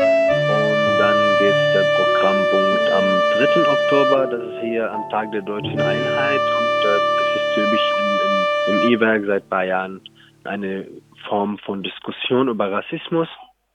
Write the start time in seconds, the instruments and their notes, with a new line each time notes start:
Already playing: felt piano F#2 C#3 A3 C#4
0.00 accordion E5
0.29 felt piano D2, accordion D5
0.86 felt piano A2
1.45 felt piano D3
2.06 felt piano F#3
2.72 felt piano A3
3.41 felt piano D5
4.16 felt piano F#3 E5
4.93 felt piano A5
5.58 felt piano D2
5.64 felt piano A2
5.71 felt piano D3
5.77 felt piano A3, accordion D5
5.84 felt piano F#4
5.91 felt piano D5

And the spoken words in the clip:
und dann geht der Programmpunkt am 3. Oktober. Das ist hier am Tag der deutschen Einheit und äh, es ist typisch in, in, im E-Werk seit ein paar Jahren eine Form von Diskussion über Rassismus.